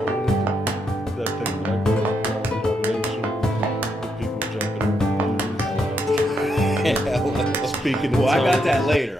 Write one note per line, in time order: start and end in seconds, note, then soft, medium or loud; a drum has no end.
0.00 0.25 G2 medium
0.00 0.45 D3 medium
0.00 0.25 B3 soft
0.07 0.27 D3 soft
0.07 0.27 G3 soft
0.07 0.27 B3 soft
0.07 0.86 G4 medium
0.07 0.27 G4 medium
0.27 1.45 G2 medium
0.27 0.47 G2 medium
0.27 0.47 B2 medium
0.27 0.47 D3 medium
0.27 0.47 G3 medium
0.27 0.46 B3 medium
0.27 0.46 G4 medium
0.27 cajon bass loud
0.46 1.25 D3 medium
0.46 0.66 D3 soft
0.46 0.66 G3 soft
0.46 0.66 B3 soft
0.46 0.66 G4 soft
0.67 0.86 D3 soft
0.67 0.86 G3 soft
0.67 1.83 B3 medium
0.67 0.86 B3 soft
0.67 0.86 G4 medium
0.67 cajon slap loud
0.67 clap medium
0.87 1.05 D3 soft
0.87 1.05 G3 soft
0.87 1.05 B3 soft
0.87 1.06 G4 soft
0.87 1.83 G4 soft
0.87 cajon bass medium
1.06 1.83 D4 medium
1.06 muted nylon-string guitar stroke medium
1.06 cajon bass loud
1.06 cajon slap soft
1.26 1.85 D3 medium
1.26 1.65 D3 soft
1.26 1.65 G3 soft
1.26 1.65 B3 soft
1.26 1.64 G4 medium
1.26 clap medium
1.46 1.65 F#2 medium
1.46 cajon slap medium
1.46 clap medium
1.65 1.85 G2 medium
1.65 1.85 D3 soft
1.65 1.85 G3 soft
1.65 1.85 B3 soft
1.65 1.85 G4 medium
1.85 3.42 A2 medium
1.85 2.04 A2 medium
1.85 1.90 E3 medium
1.85 2.05 A3 soft
1.85 1.91 A3 medium
1.85 3.41 C4 medium
1.85 1.91 C4 medium
1.85 1.91 E4 medium
1.85 1.96 A4 loud
1.85 cajon bass loud
1.91 1.95 E3 soft
1.91 1.95 A3 soft
1.91 1.96 C4 soft
1.91 1.96 E4 medium
1.96 1.99 E3 medium
1.96 2.00 A3 medium
1.96 2.00 C4 medium
1.96 2.00 E4 medium
1.96 2.07 B4 loud
2.00 2.04 E3 medium
2.00 2.04 A3 medium
2.00 2.05 C4 medium
2.00 2.05 E4 medium
2.05 2.24 A2 medium
2.05 2.24 E3 medium
2.05 2.83 A3 medium
2.05 2.24 A3 medium
2.05 2.24 C4 medium
2.05 2.23 E4 medium
2.05 2.26 C5 loud
2.25 2.64 A3 soft
2.25 2.64 C4 soft
2.25 2.63 E4 soft
2.25 2.51 A4 loud
2.25 cajon slap loud
2.25 clap medium
2.45 cajon bass medium
2.45 clap medium
2.51 2.64 B4 loud
2.64 2.94 A4 loud
2.64 muted nylon-string guitar stroke medium
2.64 cajon bass medium
2.64 cajon slap soft
2.84 3.41 A3 medium
2.84 clap medium
2.94 3.43 G#4 loud
3.03 3.22 E3 soft
3.03 3.23 A3 medium
3.03 3.23 C4 medium
3.03 3.22 E4 medium
3.03 cajon slap medium
3.03 clap medium
3.23 3.42 A3 soft
3.23 3.42 C4 soft
3.23 3.42 E4 medium
3.23 3.43 F4 loud
3.43 3.62 A2 medium
3.43 4.60 A2 medium
3.43 3.48 E3 medium
3.43 3.49 A3 medium
3.43 3.49 C4 medium
3.43 3.62 E4 medium
3.43 3.49 E4 medium
3.43 cajon bass loud
3.50 3.53 E3 soft
3.50 3.53 A3 soft
3.50 3.54 C4 medium
3.50 3.54 E4 soft
3.54 3.57 E3 medium
3.54 3.57 A3 medium
3.54 3.58 C4 medium
3.54 3.58 E4 medium
3.58 3.62 E3 medium
3.58 3.62 A3 medium
3.58 3.63 C4 medium
3.58 3.63 E4 medium
3.63 3.82 A2 medium
3.63 4.41 E3 medium
3.63 3.82 E3 medium
3.63 3.82 A3 medium
3.63 3.82 C4 medium
3.63 5.01 E4 loud
3.63 3.81 E4 medium
3.63 cajon slap soft
3.82 4.21 A3 soft
3.82 4.21 C4 soft
3.82 4.21 E4 medium
3.82 cajon slap loud
3.82 clap medium
4.03 cajon slap loud
4.22 4.98 C4 medium
4.22 muted nylon-string guitar stroke soft
4.22 cajon bass medium
4.42 4.98 E3 medium
4.42 cajon slap loud
4.42 clap medium
4.61 4.80 A2 medium
4.61 4.80 E3 medium
4.61 4.80 A3 medium
4.61 4.80 C4 medium
4.61 4.79 E4 medium
4.61 clap medium
4.80 4.99 G#2 medium
4.80 5.00 A3 soft
4.80 5.00 C4 soft
4.80 4.99 E4 medium
4.80 cajon bass medium
4.99 6.54 G2 medium
4.99 5.19 G2 medium
4.99 5.19 B2 medium
4.99 5.19 D3 medium
4.99 5.19 G3 medium
4.99 5.20 B3 medium
4.99 5.59 D4 medium
4.99 5.19 G4 medium
4.99 cajon bass loud
5.19 5.97 D3 medium
5.19 5.39 D3 soft
5.19 5.39 G3 soft
5.19 5.39 B3 soft
5.19 5.39 E4 medium
5.19 5.39 G4 soft
5.39 5.59 F#4 medium
5.39 muted nylon-string guitar stroke medium
5.39 cajon slap loud
5.39 clap medium
5.59 5.69 D3 soft
5.59 5.70 G3 soft
5.59 5.70 B3 soft
5.59 6.07 G4 loud
5.59 5.70 G4 soft
5.59 cajon bass medium
5.59 clap medium
5.70 5.73 B2 soft
5.70 5.74 D3 soft
5.70 5.74 G3 soft
5.70 5.74 B3 soft
5.70 5.75 G4 soft
5.75 5.78 B2 medium
5.75 5.79 D3 medium
5.75 5.79 G3 medium
5.75 5.79 B3 medium
5.75 5.79 G4 medium
5.75 cajon bass loud
5.79 5.98 G2 medium
5.79 5.98 B2 medium
5.79 5.98 D3 medium
5.79 5.98 G3 medium
5.79 5.98 B3 medium
5.79 6.55 D4 soft
5.79 5.97 G4 medium
5.98 6.76 D3 medium
5.98 6.17 D3 soft
5.98 6.17 G3 soft
5.98 6.17 B3 soft
5.98 6.17 G4 soft
5.98 cajon slap soft
5.98 clap loud
6.07 6.16 A4 medium
6.17 6.22 A4 loud
6.17 muted nylon-string guitar stroke medium
6.17 cajon slap loud
6.17 clap medium
6.23 6.28 G4 medium
6.28 6.37 A4 medium
6.37 6.56 D3 soft
6.37 6.57 G3 medium
6.37 6.57 B3 soft
6.37 7.16 G4 medium
6.37 6.56 G4 medium
6.57 8.11 G2 medium
6.57 6.76 G2 medium
6.57 6.76 B2 medium
6.57 6.76 D3 medium
6.57 6.76 G3 medium
6.57 6.76 B3 medium
6.57 6.76 G4 medium
6.57 cajon bass loud
6.77 7.53 D3 medium
6.77 6.96 D3 soft
6.77 6.96 G3 soft
6.77 6.96 B3 soft
6.77 6.96 G4 soft
6.96 7.34 B3 soft
6.96 muted nylon-string guitar stroke medium
6.96 cajon slap loud
6.96 clap medium
7.16 7.26 D3 soft
7.16 7.26 G3 soft
7.16 7.27 B3 soft
7.16 7.27 G4 soft
7.16 8.12 G4 soft
7.16 cajon bass medium
7.27 7.30 B2 soft
7.27 7.31 D3 soft
7.27 7.31 G3 soft
7.27 7.31 B3 soft
7.27 7.31 G4 medium
7.31 7.35 B2 medium
7.31 7.35 D3 medium
7.31 7.35 G3 medium
7.31 7.35 B3 medium
7.31 7.46 B3 soft
7.31 7.36 G4 medium
7.31 cajon bass loud
7.31 cajon slap soft
7.36 7.55 G2 medium
7.36 7.55 B2 medium
7.36 7.55 D3 medium
7.36 7.55 G3 medium
7.36 7.55 B3 medium
7.36 7.54 G4 medium
7.46 7.94 D4 soft
7.54 8.14 D3 medium
7.54 7.74 D3 soft
7.54 7.75 G3 soft
7.54 7.74 B3 soft
7.54 7.74 G4 medium
7.54 cajon slap soft
7.54 clap loud
7.74 8.12 B3 soft
7.74 muted nylon-string guitar stroke medium
7.74 cajon slap loud
7.74 clap medium
7.94 8.14 D3 soft
7.94 8.14 G3 soft
7.94 8.13 B3 medium
7.94 8.12 D4 medium
7.94 8.13 G4 medium
8.14 8.33 A2 medium
8.14 8.97 A2 medium
8.14 8.33 E3 medium
8.14 8.33 A3 medium
8.14 8.33 C4 medium
8.14 8.73 D4 medium
8.14 8.33 E4 medium
8.14 cajon bass loud
8.34 8.97 E3 medium
8.34 8.52 A3 soft
8.34 8.53 C4 soft
8.34 8.53 E4 loud
8.34 8.53 E4 soft
8.53 8.79 F4 loud
8.53 muted nylon-string guitar stroke medium
8.53 cajon slap loud
8.53 clap medium
8.73 8.92 A3 soft
8.73 8.97 C4 soft
8.73 8.92 C4 soft
8.73 8.92 E4 soft
8.73 cajon bass medium
8.73 clap medium
8.79 8.91 E4 loud
8.92 8.97 A2 medium
8.92 8.97 E3 medium
8.92 8.97 A3 medium
8.92 8.97 C4 medium
8.92 8.97 E4 medium
8.92 8.97 A4 loud
8.92 cajon bass loud
8.92 cajon slap soft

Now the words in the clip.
I wanted to, that thing, but I grew up non denominational with people jumping over pews. Hello. Hello. Speaking in Well, I got tongues. that later.